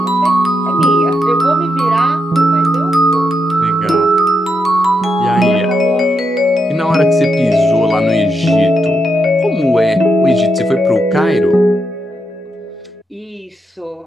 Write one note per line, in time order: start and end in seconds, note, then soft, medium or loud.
0.00 0.78 F#3 medium
0.00 0.80 B3 medium
0.00 0.83 G#4 medium
0.07 0.21 B5 medium
0.25 0.40 C#6 medium
0.45 0.81 D#6 medium
0.79 2.30 E3 medium
0.83 2.33 C#4 medium
0.83 1.11 D#6 loud
0.88 2.35 G#4 medium
1.13 1.19 C#6 medium
1.22 1.36 D#6 medium
1.40 1.76 E6 medium
1.79 1.93 C#6 medium
1.98 2.12 D#6 medium
2.31 3.84 E3 medium
2.36 3.86 C#4 medium
2.36 2.63 E6 loud
2.41 3.88 A4 medium
2.65 2.72 D#6 medium
2.74 2.89 E6 medium
2.93 3.08 D#6 loud
3.13 3.27 C#6 medium
3.31 3.46 D#6 medium
3.50 3.86 E6 medium
3.84 4.99 F#3 medium
3.89 5.01 E4 medium
3.89 4.16 E6 loud
3.94 5.04 G#4 medium
4.18 4.25 D#6 medium
4.27 4.42 E6 medium
4.46 4.61 B5 medium
4.65 4.80 C#6 medium
4.84 4.99 B5 medium
5.01 5.36 F#3 medium
5.01 5.42 E4 soft
5.01 5.40 G#5 medium
5.06 5.43 G#4 medium
5.37 6.89 F#3 medium
5.42 6.92 B3 medium
5.42 5.69 D#5 loud
5.46 6.94 G#4 medium
5.71 5.78 C#5 medium
5.80 5.95 D#5 medium
5.99 6.14 C#5 medium
6.19 6.33 B4 medium
6.37 6.52 C#5 medium
6.57 6.92 D#5 medium
6.90 8.42 E3 medium
6.94 8.44 C#4 medium
6.94 7.22 D#5 loud
6.99 8.47 G#4 medium
7.24 7.31 C#5 medium
7.33 7.48 D#5 medium
7.52 7.88 E5 medium
7.91 8.05 C#5 medium
8.09 8.24 D#5 medium
8.43 9.95 E3 medium
8.47 9.97 C#4 medium
8.47 8.75 E5 loud
8.52 10.00 A4 medium
8.76 8.83 D#5 medium
8.86 9.00 E5 medium
9.05 9.19 D#5 loud
9.24 9.38 C#5 medium
9.42 9.57 D#5 medium
9.62 9.98 E5 medium
9.96 11.11 F#3 medium
10.00 11.13 E4 medium
10.00 10.28 E5 loud
10.05 11.15 G#4 medium
10.30 10.36 D#5 medium
10.39 10.53 E5 medium
10.58 10.72 B4 medium
10.77 10.91 C#5 medium
10.96 11.10 B4 medium
11.13 11.52 F#3 medium
11.13 11.53 E4 soft
11.13 11.51 G#4 medium
11.17 11.52 G#4 medium
11.53 11.71 F#3 medium
11.53 11.71 B3 medium
11.53 11.71 G#4 medium